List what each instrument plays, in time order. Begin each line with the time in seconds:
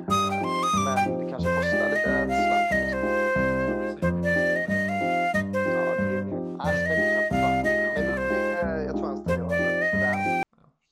0.08 grand piano G2 G3, flute D#6
0.31 flute G5
0.40 grand piano F3 C4 D#4 G4, flute C6
0.63 flute D#6
0.73 grand piano G2
0.77 flute D6
0.96 flute G5
1.05 grand piano F3 C4 D#4 G4
1.39 grand piano F2
1.44 flute C5
1.63 flute D5
1.72 grand piano G#3 D#4 F4 G4
1.96 flute D#5
2.05 grand piano C2 C3
2.28 flute F5
2.38 grand piano G#3 D#4 F4 G4
2.70 grand piano C2, flute D#5
2.93 flute C5
3.02 grand piano G#3 D#4 F4 G4
3.35 grand piano C2 C3
3.67 grand piano G#3 D#4 F4 G4
4.02 grand piano F2 F3, flute C5
4.23 flute D5
4.35 grand piano F3 C4 D#4 G4
4.56 flute D#5
4.68 grand piano G2, flute D#5
4.89 flute F5
5.00 grand piano F3 C4 D#4 G4
5.34 grand piano G2, flute D#5
5.53 flute C5
5.65 grand piano F3 C4 D#4 G4
5.98 grand piano G2
6.31 grand piano F3 C4 D#4 G4
6.63 grand piano F2, flute D5
6.86 flute D#5
6.97 grand piano G#3 D#4 F4 G4
7.31 grand piano C2 C3, flute F5
7.63 grand piano G#3 D#4 F4 G4, flute D#5
7.96 grand piano C2, flute D5
8.17 flute C5
8.29 grand piano G#3 D#4 F4 G4
8.62 grand piano C2
8.93 grand piano G#3 D#4 F4 G4
9.26 grand piano F2, flute C5
9.50 flute D5
9.58 grand piano F3 C4 D#4 G4
9.82 flute D#5
9.93 grand piano G2
10.14 flute G5
10.25 grand piano F3 C4 D#4 G4